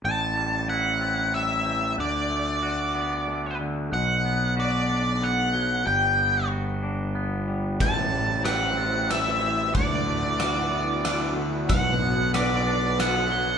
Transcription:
<<
  \new Staff \with { instrumentName = "Glockenspiel" } { \time 3/4 \key a \dorian \tempo 4 = 93 g'''4 b'''8 a'''4 g'''8 | fis'''4 fis'''4 fis'''4 | fis'''4 b'''8 a'''4 g''''8 | fis'''4 fis'''4 fis'''4 |
g'''4 b'''8 a'''4 g'''8 | fis'''4 fis'''4 fis'''4 | fis'''4 b'''8 a'''4 g''''8 | }
  \new Staff \with { instrumentName = "Lead electric guitar" } { \time 3/4 \key a \dorian a''4 fis''4 e''4 | d''2~ d''8 r8 | fis''4 d''4 fis''4 | g''4 r2 |
a''4 fis''4 e''4 | d''2~ d''8 r8 | fis''4 d''4 fis''4 | }
  \new Staff \with { instrumentName = "Analog synth pad" } { \time 3/4 \key a \dorian << { r2. | r2. | r2. | r2. |
<a g' c''>2. | d2. | b'2. | } \\ { r2. | r2. | r2. | r2. |
<e' b'>2. | <d' fis'>2.~ | <d' fis'>2. | } >> }
  \new Staff \with { instrumentName = "Clean electric guitar" } { \time 3/4 \key a \dorian a,8 g8 e'8 c'8 g8 e8 | d8 a8 fis'8 b8 a8 d8 | b,8 b8 fis'8 d'8 b8 fis8 | g8 b8 fis'8 d'8 b8 g8 |
a,8 g8 g'8 c'8 g8 e8 | d8 a8 fis'8 b8 a8 d8 | b,8 b8 fis'8 d'8 b8 fis8 | }
  \new Staff \with { instrumentName = "Fingered electric bass" } { \clef bass \time 3/4 \key a \dorian a,,2. | d,2. | b,,2. | g,,2. |
a,,2. | d,2. | b,,2. | }
  \new DrumStaff \with { instrumentName = "Drums" } \drummode { \time 3/4 r4 r4 r4 | r4 r4 r4 | r4 r4 r4 | r4 r4 r4 |
<bd cymr>4 <cymr ss>4 <cymr ss>4 | <bd cymr>4 <cymr ss>4 <cymr ss>4 | <bd cymr>4 <cymr ss>4 <cymr ss>4 | }
>>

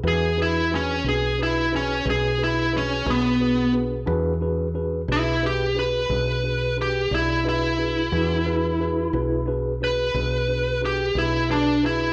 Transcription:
<<
  \new Staff \with { instrumentName = "Tine electric piano" } { \time 12/8 \key e \mixolydian \tempo 4. = 59 <d' fis' gis' b'>8 <d' fis' gis' b'>8 <d' fis' gis' b'>8 <d' fis' gis' b'>8 <d' fis' gis' b'>8 <d' fis' gis' b'>8 <d' fis' gis' b'>8 <d' fis' gis' b'>8 <d' fis' gis' b'>8 <d' fis' gis' b'>8 <d' fis' gis' b'>8 <d' fis' gis' b'>8 | <d' fis' gis' b'>8 <d' fis' gis' b'>8 <d' fis' gis' b'>8 <d' fis' gis' b'>8 <d' fis' gis' b'>8 <d' fis' gis' b'>8 <d' fis' gis' b'>8 <d' fis' gis' b'>8 <d' fis' gis' b'>8 <d' fis' gis' d''>8 <d' fis' gis' b'>8 <d' fis' gis' b'>8 | <d' fis' gis' b'>8 <d' fis' gis' b'>8 <d' fis' gis' b'>8 <d' fis' gis' b'>8 <d' fis' gis' b'>8 <d' fis' gis' b'>8 <d' fis' gis' b'>8 <d' fis' gis' b'>8 <d' fis' gis' b'>8 <d' fis' gis' b'>8 <d' fis' gis' b'>8 <d' fis' gis' b'>8 | }
  \new Staff \with { instrumentName = "Lead electric guitar" } { \time 12/8 \key e \mixolydian gis'8 e'8 cis'8 gis'8 e'8 cis'8 gis'8 e'8 cis'8 b4 r8 | r4. e'8 g'8 b'4. g'8 e'8 e'4~ | e'2 r8 b'4. g'8 e'8 d'8 e'8 | }
  \new Staff \with { instrumentName = "Fretless electric bass" } { \clef bass \time 12/8 \key e \mixolydian e,4. b,,4. b,,4. b,,4. | e,4. b,,4. b,,4. b,,4. | e,4. b,,4. b,,4. b,,4. | }
>>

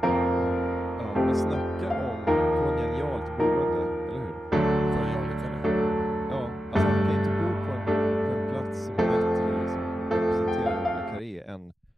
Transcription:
<<
  \new Staff \with { instrumentName = "Upright piano" } { \time 6/8 \key f \mixolydian \tempo 4. = 54 r2 g''8 f''8 | r2. | r2. | r2. |
r2 g''16 f''16 f''8 | }
  \new Staff \with { instrumentName = "Upright piano" } { \time 6/8 \key f \mixolydian << { <f bes c' bes'>4. <f a c' g'>4. | <f bes ees' bes'>4. <f bes ees' bes'>4. | <fis a d' a'>4. <fis a d' a'>4. | <g a d' a'>4. <g a d' a'>4. |
<f a c' a'>4. <f a c' a'>4. | } \\ { <f,, f,>4. <f,, f,>4. | ees,2. | <d, d>2. | <g,, g,>2. |
<f,, f,>2. | } >> }
>>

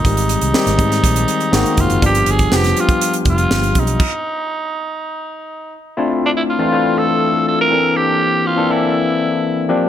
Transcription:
<<
  \new Staff \with { instrumentName = "Tenor saxophone" } { \time 4/4 \key g \phrygian \tempo 4 = 121 ees'2.~ ees'8 f'8 | g'8 aes'8 g'8 f'4 f'4 ees'8~ | ees'2.~ ees'8 r8 | \key bes \lydian r8 d'16 e'16 f'4 a'4 a'16 bes'8. |
g'4 f'8 e'2 r8 | }
  \new Staff \with { instrumentName = "Tine electric piano" } { \time 4/4 \key g \phrygian <ees g aes c' g'>8. r16 <ees g aes c' g'>4.~ <ees g aes c' g'>16 r16 <ees aes bes c' ges'>8. r16 | <f g b d' f' g'>8. r16 <f g b d' g'>4.~ <f g b d' g'>16 r4 r16 | r1 | \key bes \lydian <a c' d' e' f'>4 r16 <e a c' d' f'>16 <a c' d' e' f'>4.~ <a c' d' e' f'>16 r16 <e bes c' d' a'>8~ |
<e bes c' d' a'>4 r16 <e bes c' d' a'>16 <e bes c' d' a'>4.~ <e bes c' d' a'>16 r16 <f bes c' d' g'>8 | }
  \new Staff \with { instrumentName = "Fingered electric bass" } { \clef bass \time 4/4 \key g \phrygian aes,,8. c,16 r16 aes,,16 aes,8 bes,,8 r8 aes,,16 r16 ges,,16 ges,,16 | g,,8 g,,8 f,,8 r4 f,,8 g,,8 b,,8 | r1 | \key bes \lydian r1 |
r1 | }
  \new DrumStaff \with { instrumentName = "Drums" } \drummode { \time 4/4 <hh bd>16 hh16 hh16 hh16 sn16 <hh sn>16 <hh bd>16 <hh sn>16 <hh bd>16 hh16 hh16 hh16 sn16 hh16 <hh bd>16 hh16 | <hh bd>16 hh16 hh16 <hh bd>16 sn16 <hh sn>16 hh16 <hh bd>16 hh16 hh16 <hh bd>16 hh16 sn16 hh16 <hh bd>16 hh16 | <cymc bd>4 r4 r4 r4 | r4 r4 r4 r4 |
r4 r4 r4 r4 | }
>>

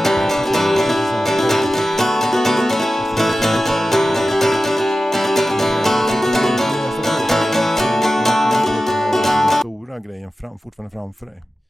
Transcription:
\new Staff \with { instrumentName = "Steel-string acoustic guitar" } { \time 4/4 \key d \major \tempo 4 = 124 <c e g d' e'>8 <e g d' e'>16 <g d' e'>16 <c e g d' e'>8 <e g d' e'>16 <g d' e'>8. <e g d' e'>16 <g d' e'>16 <c e g d' e'>16 <g d' e'>16 <e g d' e'>8 | <d a b fis'>8 <d a b fis'>16 <a b fis'>16 <d a b fis'>16 <a b fis'>16 <e a cis' e'>16 <a cis' e'>8. <e a cis' e'>16 <a cis' e'>16 <a, e a cis' e'>16 <a cis' e'>16 <e a cis' e'>8 | <c e g d' e'>8 <e g d' e'>16 <g d' e'>16 <c e g d' e'>16 <g d' e'>16 <e g d' e'>16 <g d' e'>8. <e g d' e'>16 <g d' e'>16 <c e g d' e'>16 <g d' e'>16 <e g d' e'>8 | <d a b fis'>8 <d a b fis'>16 <a b fis'>16 <d a b fis'>16 <a b fis'>16 <e a cis' e'>16 <a cis' e'>8. <e a cis' e'>16 <a cis' e'>16 <a, e a cis' e'>16 <a cis' e'>16 <e a cis' e'>8 |
<d a d' fis'>8 <d a d' fis'>8 <d a d' fis'>8 <d a d' fis'>16 <a d' fis'>8 <a d' fis'>8 <a d' fis'>16 <d a d' fis'>8 <d a d' fis'>16 r16 | }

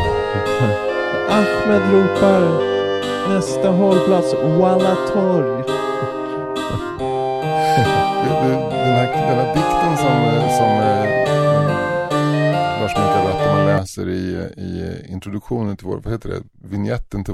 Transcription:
<<
  \new Staff \with { instrumentName = "Flute" } { \time 4/4 \key c \minor \tempo 4 = 70 aes'4 f'2 g'4 | ees'4 ees'8 f'8 g'8 aes'8 ees'8. f'16 | g''2 f''8 g''8 aes''8 f''8 | g''8. ees''16 d''8 c''8 d''16 ees''16 f''8 g''8 d''8 | }
  \new Staff \with { instrumentName = "Violin" } { \time 4/4 \key c \minor bes'8 c''8 d''8 ees''8 b'8 c''8 d''8. b'16 | c''2. r4 | g''2 f''8 g''8 aes''8 f''8 | g''8. ees''16 d''8 c''8 d''16 ees''16 f''8 g''8 d''8 | }
  \new Staff \with { instrumentName = "Harpsichord" } { \time 4/4 \key c \minor r8 <c' aes' c''>4 <c' aes' c''>8 r8 <b d' g'>4 <b d' g'>8 | r8 <c' ees' g'>4 <c' ees' g'>8 r8 <c' ees' g'>4 <c' ees' g'>8 | r4 <c' ees' g'>4 r4 <d' aes' d''>4 | r4 <d' g' d''>4 <d' g' d''>4 <d' g' d''>4 | }
  \new Staff \with { instrumentName = "Harpsichord" } { \clef bass \time 4/4 \key c \minor aes,2 g,2 | c2.~ c8 r8 | c8 ees8 g8 ees8 c8 ees8 f8 d8 | b,8 c8 d8 f8 d8 f8 ees8 d8 | }
  \new Staff \with { instrumentName = "Bassoon" } { \clef bass \time 4/4 \key c \minor aes,2 g,2 | c2.~ c8 r8 | c8 ees8 g8 ees8 c8 ees8 f8 d8 | b,8 c8 d8 f8 d8 f8 ees8 d8 | }
>>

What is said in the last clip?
Ahmed ropar nästa hållplats, Walla torg. den, här, den här dikten som, som um, Lars Mikael Ratt, man läser i, i introduktionen till vår, vad heter det, vignetten till